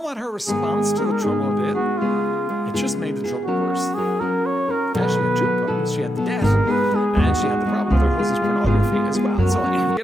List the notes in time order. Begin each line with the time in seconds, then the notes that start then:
0.47 G#2 D#3 G#3 B3 D#4 G#4
0.98 G#3 B3 D#4 G#4 A#4
1.06 G#4
1.12 A#4
1.23 G#2 D#3 G#3 B3 D#4 G#4
1.75 G#3 B3 D#4 F#4 G#4
1.98 C#3 G#3 B3 F4
2.02 G#4
2.49 G#3 B3 F4 G#4
2.74 C#3 G#3 B3 F4 G#4
3.24 B3 F4 G#4
3.45 F#3 C#4 F#4 A#4
3.95 F#3 C#4 F#4 G#4 A#4
4.20 F#3 C#4 F#4 A#4
4.46 C#5
4.68 C#4 F#4 A#4
4.94 B2 D#3 F#3 B3 F#4 A4 B4
5.43 F#3 B3 F#4 A4
5.67 B2 D#3 F#3 B3 F#4 A4
6.17 F#3 B3 F#4 A4
6.41 G#1 G#2 D#3 G#3 B3 D#4 G#4 A#4
6.55 G#3 B3 D#4 G#4
6.65 G#3 B3 D#4 G#4
6.71 B4
6.91 G#3 B3 D#4 G#4
6.96 G#4
7.16 D#2 G#2 D#3 G#3 B3 D#4 G#4
7.20 F#4
7.28 G#3 B3 D#4 G#4
7.41 G#3 B3 D#4 G#4
7.65 G#3 B3 D#4 G#4
7.85 F#4
7.89 C#2 C#3 G#3 B3 F4 G#4
8.03 B3 F4 G#4
8.18 G#3 B3 F4 G#4
8.42 G#3 B3 F4 G#4
8.64 G#1 C#3 G#3 B3 F4 G#4
8.79 B3 F4 G#4
8.92 G#3 B3 F4 G#4
9.14 G#3 B3 F4 G#4
9.38 F#2 F#3 C#4 F#4 A#4
9.51 C#4 A#4
9.64 F#3 C#4 F#4 A#4
9.88 F#3 C#4 F#4 A#4